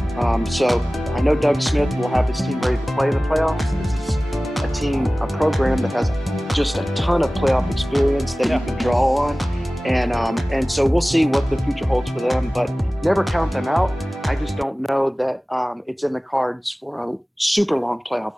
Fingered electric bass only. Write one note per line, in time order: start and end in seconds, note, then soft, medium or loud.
0.21 0.31 E2 medium
0.46 0.55 E1 medium
0.70 0.89 E2 loud
0.94 1.04 E1 medium
1.06 1.16 E1 loud
1.18 1.28 C2 loud
1.42 1.52 C3 medium
1.54 1.64 C3 medium
1.67 1.86 C2 medium
1.91 2.00 C3 medium
2.15 2.25 C2 loud
2.39 2.49 C3 loud
2.63 2.73 C2 medium
2.88 2.97 C3 medium
3.00 3.09 C3 medium
3.12 3.21 D2 loud
3.36 3.46 A1 medium
3.48 3.58 A1 medium
3.60 3.79 D2 medium
3.84 3.94 A1 medium
4.09 4.18 D2 medium
4.33 4.42 A1 loud
4.57 4.76 D2 medium
4.81 4.91 A1 medium
4.93 5.03 A1 medium
5.05 5.15 G1 loud
5.29 5.39 G2 medium
5.42 5.51 G2 medium
5.54 5.73 G1 medium
5.78 5.88 G2 medium
6.02 6.12 G1 loud
6.26 6.36 G2 loud
6.50 6.60 G1 medium
6.75 6.84 G2 medium
6.87 6.96 G2 medium
6.99 7.08 E2 loud
7.23 7.33 E1 medium
7.35 7.45 E1 medium
7.47 7.67 E2 medium
7.71 7.81 E1 medium
7.96 8.05 E2 medium
8.20 8.29 E1 loud
8.44 8.54 E2 medium
8.68 8.78 E1 medium
8.80 8.90 E1 loud
8.92 9.02 F2 loud
9.17 9.26 F1 medium
9.29 9.38 F1 medium
9.41 9.60 F2 medium
9.65 9.75 F1 medium
9.89 9.99 F2 medium
10.13 10.23 F1 loud
10.38 10.47 F2 medium
10.62 10.71 F1 medium
10.74 10.84 F1 medium
10.86 10.96 C2 loud
11.10 11.20 C3 medium
11.22 11.32 C3 medium
11.34 11.54 C2 medium
11.58 11.68 C3 medium
11.83 11.92 C2 medium
12.07 12.17 C3 medium
12.31 12.50 C2 medium
12.55 12.65 C3 medium
12.68 12.77 C3 medium
12.79 12.89 G1 loud
13.04 13.13 G2 medium
13.16 13.25 G2 medium
13.28 13.47 G1 medium
13.52 13.62 G2 medium
13.76 13.86 G1 loud
14.00 14.10 G2 loud
14.25 14.34 G1 medium
14.49 14.59 G2 medium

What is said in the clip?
Um, so I know Doug Smith will have his team ready to play in the playoffs. This is a team, a program that has a, just a ton of playoff experience that yeah. you can draw on, and um, and so we'll see what the future holds for them. But never count them out. I just don't know that um, it's in the cards for a super long playoff